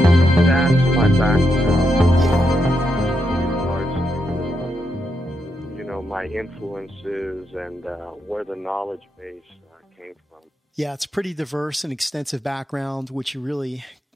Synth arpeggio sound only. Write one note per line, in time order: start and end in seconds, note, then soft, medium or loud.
0.04 0.35 F2 loud
0.37 0.49 F2 medium
0.70 0.90 C3 medium
1.02 1.14 G#2 medium
1.35 1.47 F2 medium
1.67 1.88 F2 medium
2.00 2.30 F2 medium
2.32 2.45 F2 medium
2.65 2.86 C3 medium
2.98 3.10 G#2 medium
3.31 3.43 F2 medium
3.63 3.83 F2 medium
3.96 4.26 F2 medium
4.28 4.40 F2 medium
4.61 4.81 C3 medium
4.94 5.06 G#2 medium
5.26 5.38 D#2 medium
5.59 5.79 D#2 medium
5.91 6.22 D#2 medium
6.24 6.36 D#2 medium
6.57 6.77 A#2 medium
6.89 7.01 G2 medium
7.22 7.34 D#2 medium
7.54 7.75 D#2 medium
7.87 8.17 D#2 medium
8.20 8.32 D#2 medium
8.52 8.73 A#2 medium
8.85 8.97 G2 medium
9.17 9.30 D#2 medium
9.50 9.62 G2 medium
9.83 10.03 G3 medium
10.15 10.36 D#2 medium